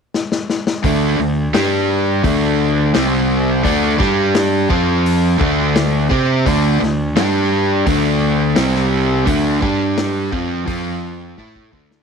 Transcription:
0.14 snare medium
0.32 snare medium
0.50 snare medium
0.67 snare loud
0.83 1.17 D2 medium
0.83 1.18 D3 medium
0.83 1.18 A3 medium
0.83 1.18 D4 loud
0.83 kick loud
0.83 open hi-hat medium
1.19 1.52 D2 medium
1.19 1.47 D3 medium
1.19 1.48 A3 medium
1.54 2.21 G2 medium
1.54 2.23 G3 medium
1.54 2.24 D4 medium
1.54 2.24 G4 medium
1.54 snare loud
1.54 open hi-hat medium
2.23 2.91 D2 medium
2.23 2.93 D3 medium
2.23 2.93 A3 loud
2.23 2.94 D4 medium
2.23 kick loud
2.23 open hi-hat medium
2.94 3.61 C2 loud
2.94 3.63 C3 loud
2.94 3.64 G3 loud
2.94 3.64 C4 loud
2.94 snare loud
2.94 open hi-hat medium
3.63 3.98 D2 medium
3.63 3.98 D3 medium
3.63 3.97 A3 medium
3.63 3.97 D4 loud
3.63 kick loud
3.63 open hi-hat medium
3.98 4.66 G2 loud
3.98 4.68 G3 medium
3.98 4.69 D4 medium
3.98 4.69 G4 loud
3.98 kick loud
3.98 snare soft
4.35 snare loud
4.35 open hi-hat medium
4.69 5.37 F2 medium
4.69 5.38 F3 medium
4.69 5.38 C4 loud
4.69 5.39 F4 loud
4.69 kick loud
5.06 open hi-hat medium
5.38 6.07 D2 medium
5.38 6.09 D3 medium
5.38 6.09 A3 loud
5.38 6.09 D4 medium
5.38 kick loud
5.76 snare loud
5.76 open hi-hat medium
6.09 6.44 C3 medium
6.09 6.44 C4 loud
6.09 6.45 G4 loud
6.09 6.45 C5 loud
6.09 kick loud
6.46 6.79 D2 medium
6.46 6.79 D3 medium
6.46 6.80 A3 loud
6.46 6.81 D4 loud
6.46 kick loud
6.46 open hi-hat medium
6.80 7.14 D2 medium
6.80 7.09 D3 medium
6.80 7.09 A3 medium
6.80 snare soft
7.16 7.83 G2 medium
7.16 7.86 G3 medium
7.16 7.85 D4 loud
7.16 7.86 G4 loud
7.16 snare loud
7.16 open hi-hat medium
7.86 8.53 D2 loud
7.86 8.55 D3 medium
7.86 8.56 A3 medium
7.86 8.56 D4 loud
7.86 kick loud
7.86 open hi-hat medium
8.56 9.23 C2 loud
8.56 9.25 C3 loud
8.56 9.26 G3 loud
8.56 9.26 C4 loud
8.56 snare loud
8.56 open hi-hat medium
8.75 snare soft
9.26 9.60 D2 medium
9.26 9.61 D3 loud
9.26 9.61 A3 loud
9.26 9.61 D4 loud
9.26 kick loud
9.26 open hi-hat medium
9.61 10.28 G2 loud
9.61 10.31 G3 loud
9.61 10.31 D4 medium
9.61 10.31 G4 medium
9.61 kick loud
9.97 snare loud
9.97 open hi-hat medium
10.32 10.65 F2 medium
10.32 10.65 F3 medium
10.32 10.66 C4 loud
10.32 10.66 F4 medium
10.32 kick loud
10.66 11.34 F2 medium
10.66 11.36 F3 medium
10.66 11.36 C4 medium
10.66 11.36 F4 loud
10.66 kick loud
10.66 open hi-hat medium
11.38 11.70 A2 medium
11.38 11.72 A3 medium
11.38 11.72 E4 medium
11.38 11.72 A4 loud
11.38 kick medium
11.56 kick medium
11.72 12.02 D2 medium
11.72 12.02 D3 medium
11.72 12.02 A3 loud
11.72 12.02 D4 medium
11.72 kick medium
11.91 snare medium

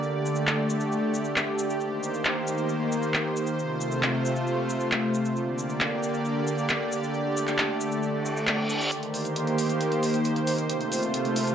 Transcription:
0.00 1.77 D3 medium
0.00 1.79 A3 medium
0.00 3.55 G4 medium
0.00 1.77 D5 medium
0.00 cabasa soft
0.26 cabasa medium
0.35 cabasa medium
0.47 clap loud
0.47 cabasa soft
0.70 cabasa medium
0.80 cabasa medium
0.92 cabasa soft
1.14 cabasa loud
1.25 cabasa medium
1.36 clap loud
1.36 cabasa soft
1.58 cabasa loud
1.70 cabasa soft
1.80 3.57 D#3 medium
1.80 3.57 A#3 medium
1.80 5.33 C5 medium
1.80 cabasa soft
2.03 cabasa medium
2.14 cabasa medium
2.24 clap loud
2.24 cabasa soft
2.47 cabasa loud
2.58 cabasa soft
2.69 cabasa soft
2.92 cabasa medium
3.03 cabasa soft
3.14 clap loud
3.14 cabasa soft
3.36 cabasa medium
3.47 cabasa soft
3.58 5.34 C3 medium
3.58 5.34 A3 medium
3.58 5.34 F4 medium
3.58 cabasa soft
3.81 cabasa medium
3.92 cabasa soft
4.03 clap loud
4.03 cabasa soft
4.25 cabasa medium
4.36 cabasa soft
4.47 cabasa soft
4.69 cabasa medium
4.80 cabasa soft
4.92 clap loud
4.92 cabasa soft
5.14 cabasa medium
5.25 cabasa soft
5.36 8.88 D3 medium
5.36 7.12 A#3 medium
5.36 8.88 G4 medium
5.36 8.88 D5 medium
5.36 cabasa soft
5.58 cabasa medium
5.70 cabasa soft
5.80 clap loud
5.80 cabasa soft
6.03 cabasa medium
6.14 cabasa soft
6.25 cabasa soft
6.47 cabasa medium
6.58 cabasa medium
6.69 clap loud
6.69 cabasa soft
6.92 cabasa medium
7.03 cabasa medium
7.14 8.90 A3 medium
7.14 cabasa soft
7.37 cabasa medium
7.47 clap soft
7.47 cabasa medium
7.58 clap loud
7.58 cabasa soft
7.80 cabasa medium
7.92 cabasa soft
8.03 reverse cymbal medium
8.03 cabasa soft
8.26 cabasa medium
8.37 cabasa soft
8.47 clap loud
8.47 cabasa soft
8.69 cabasa medium
8.81 cabasa medium
8.92 10.68 D#3 medium
8.92 10.68 A#3 medium
8.92 10.68 G4 medium
8.92 11.55 C5 medium
8.92 closed hi-hat medium
8.92 riser medium
8.92 cabasa soft
9.03 closed hi-hat soft
9.14 open hi-hat loud
9.14 cabasa medium
9.25 closed hi-hat soft
9.25 cabasa medium
9.36 closed hi-hat medium
9.36 cabasa soft
9.47 closed hi-hat soft
9.58 open hi-hat medium
9.58 cabasa medium
9.70 closed hi-hat soft
9.70 cabasa soft
9.81 closed hi-hat medium
9.81 cabasa soft
9.92 closed hi-hat soft
10.03 open hi-hat loud
10.03 cabasa medium
10.14 closed hi-hat soft
10.14 cabasa soft
10.24 closed hi-hat medium
10.24 cabasa soft
10.36 closed hi-hat soft
10.47 open hi-hat medium
10.47 cabasa medium
10.58 closed hi-hat soft
10.58 cabasa soft
10.70 11.55 C3 medium
10.70 11.55 A3 medium
10.70 11.55 F4 medium
10.70 closed hi-hat medium
10.70 cabasa soft
10.81 closed hi-hat soft
10.92 open hi-hat loud
10.92 cabasa loud
11.03 closed hi-hat soft
11.03 cabasa medium
11.14 closed hi-hat medium
11.14 cabasa soft
11.25 closed hi-hat soft
11.36 open hi-hat loud
11.36 cabasa medium
11.47 closed hi-hat soft
11.47 cabasa medium

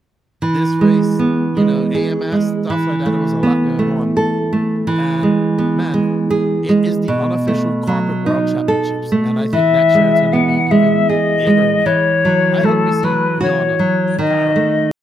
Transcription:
0.42 2.65 E3 soft
0.81 1.43 G#3 soft
1.19 1.80 B3 soft
1.57 2.17 G#3 soft
1.95 2.54 G#4 soft
2.32 2.69 G#3 soft
2.70 4.85 E3 soft
3.06 3.65 A3 soft
3.43 4.02 B3 soft
3.79 4.38 A3 soft
4.17 4.75 A4 soft
4.53 4.89 A3 soft
4.87 7.04 E3 soft
5.23 5.80 G#3 soft
5.58 6.17 B3 soft
5.94 6.54 G#3 soft
6.30 6.93 G#4 soft
6.69 7.09 G#3 soft
7.08 9.50 B2 soft
7.48 8.11 A3 soft
7.87 8.52 F#3 soft
8.26 8.94 D#4 soft
8.68 9.38 A4 soft
9.12 9.54 A3 soft
9.53 11.82 E3 soft
9.53 10.34 E5 medium
9.94 10.57 G#3 soft
10.33 10.95 B3 soft
10.33 10.72 F#5 soft
10.71 11.33 G#3 soft
10.71 11.11 E5 soft
11.09 11.71 G#4 soft
11.09 11.88 D#5 soft
11.47 11.86 G#3 soft
11.86 14.14 E3 soft
11.86 12.66 C#5 medium
12.25 12.88 F#3 soft
12.63 13.26 A3 soft
12.63 13.06 A4 soft
13.03 13.65 F#3 soft
13.03 13.41 B4 soft
13.41 14.03 F#4 soft
13.41 14.18 C#5 soft
13.79 14.18 F#3 soft
14.19 14.91 D#3 soft
14.19 14.91 D#5 medium
14.56 14.91 A3 soft

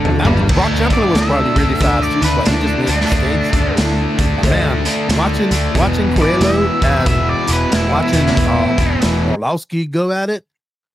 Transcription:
0.00 0.21 D2 medium
0.00 0.24 D3 medium
0.00 0.25 D4 medium
0.05 floor tom medium
0.25 0.48 G1 medium
0.25 0.49 G2 medium
0.25 0.49 G3 medium
0.25 floor tom medium
0.37 floor tom medium
0.49 0.92 D2 medium
0.49 0.89 D3 medium
0.49 0.90 A3 medium
0.49 0.90 D4 medium
0.49 kick loud
0.49 crash medium
0.89 1.14 D3 medium
0.89 1.15 A3 medium
0.89 1.15 D4 medium
0.89 kick medium
0.89 closed hi-hat medium
0.93 1.15 D5 medium
1.14 1.42 D2 medium
1.14 1.55 D3 medium
1.14 1.56 A3 medium
1.14 1.56 D4 medium
1.14 1.80 E5 medium
1.14 snare loud
1.14 closed hi-hat medium
1.56 1.72 D2 medium
1.56 1.79 D3 medium
1.56 1.80 A3 medium
1.56 1.81 D4 medium
1.56 kick medium
1.56 closed hi-hat medium
1.81 2.08 D2 medium
1.81 2.19 D3 medium
1.81 2.20 A3 medium
1.81 2.21 D4 medium
1.81 2.03 E5 medium
1.81 kick loud
1.81 closed hi-hat medium
2.02 2.24 D5 medium
2.21 2.38 D2 medium
2.21 2.44 D3 medium
2.21 2.45 A3 medium
2.21 2.46 D4 medium
2.21 2.46 B4 medium
2.21 closed hi-hat medium
2.45 2.74 D2 medium
2.45 2.84 D3 medium
2.45 2.85 A3 medium
2.45 3.74 D4 medium
2.45 2.86 D4 medium
2.45 snare loud
2.45 closed hi-hat medium
2.86 3.04 D2 medium
2.86 3.09 D3 medium
2.86 3.09 A3 medium
2.86 3.10 D4 medium
2.86 closed hi-hat medium
3.01 snare soft
3.10 3.39 D2 medium
3.10 3.51 D3 medium
3.10 3.51 A3 medium
3.10 3.52 D4 medium
3.10 kick loud
3.10 closed hi-hat medium
3.52 3.69 D2 medium
3.52 3.76 D3 medium
3.52 3.77 A3 medium
3.52 3.78 D4 medium
3.52 kick medium
3.52 closed hi-hat medium
3.77 4.05 D2 medium
3.77 4.17 D3 medium
3.77 4.18 A3 medium
3.77 4.19 D4 medium
3.77 snare loud
3.77 closed hi-hat medium
4.19 4.35 D2 medium
4.19 4.42 D3 medium
4.19 4.43 A3 medium
4.19 4.43 D4 medium
4.19 kick medium
4.19 closed hi-hat medium
4.43 4.86 D2 medium
4.43 4.84 D3 medium
4.43 4.85 A3 medium
4.43 4.86 D4 medium
4.43 kick loud
4.43 closed hi-hat medium
4.85 5.08 D3 medium
4.85 5.09 A3 medium
4.85 5.09 D4 medium
4.85 closed hi-hat medium
5.09 5.36 D2 medium
5.09 5.50 D3 medium
5.09 5.50 A3 medium
5.09 5.50 D4 medium
5.09 snare loud
5.09 closed hi-hat medium
5.51 5.67 D2 medium
5.51 5.74 D3 medium
5.51 5.74 A3 medium
5.51 5.74 D4 medium
5.51 closed hi-hat medium
5.75 6.18 E1 medium
5.75 6.17 E2 medium
5.75 6.17 B2 medium
5.75 6.18 E3 loud
5.75 kick loud
5.75 closed hi-hat medium
6.16 6.40 E2 medium
6.16 6.40 B2 medium
6.16 6.42 E3 medium
6.16 kick medium
6.16 closed hi-hat medium
6.22 6.41 D5 medium
6.40 6.67 E1 medium
6.40 6.80 E2 medium
6.40 6.80 B2 medium
6.40 6.81 E3 medium
6.40 7.06 E5 medium
6.40 snare loud
6.40 closed hi-hat medium
6.80 6.98 E1 medium
6.80 7.04 E2 medium
6.80 7.05 B2 medium
6.80 7.06 E3 medium
6.80 kick medium
6.80 closed hi-hat medium
7.06 7.33 E1 medium
7.06 7.46 E2 medium
7.06 7.47 B2 medium
7.06 7.47 E3 medium
7.06 7.28 E5 medium
7.06 kick loud
7.06 closed hi-hat medium
7.29 7.50 D5 medium
7.47 7.64 E1 medium
7.47 7.70 E2 medium
7.47 7.71 B2 medium
7.47 7.72 E3 medium
7.47 closed hi-hat medium
7.53 7.72 B4 medium
7.71 7.99 E1 medium
7.71 8.10 E2 medium
7.71 8.12 B2 medium
7.71 8.12 E3 medium
7.71 9.00 E4 loud
7.71 snare loud
7.71 closed hi-hat medium
8.12 8.29 E1 medium
8.12 8.35 E2 medium
8.12 8.35 B2 medium
8.12 8.36 E3 medium
8.12 closed hi-hat medium
8.27 snare soft
8.36 8.64 E1 medium
8.36 8.77 E2 medium
8.36 8.77 B2 medium
8.36 8.77 E3 medium
8.36 kick loud
8.36 closed hi-hat medium
8.78 8.94 E1 medium
8.78 9.01 E2 medium
8.78 9.01 B2 medium
8.78 9.03 E3 medium
8.78 kick medium
8.78 closed hi-hat medium
9.02 9.30 E1 medium
9.02 9.37 E2 medium
9.02 9.37 B2 medium
9.02 9.37 E3 medium
9.02 snare loud
9.02 closed hi-hat medium

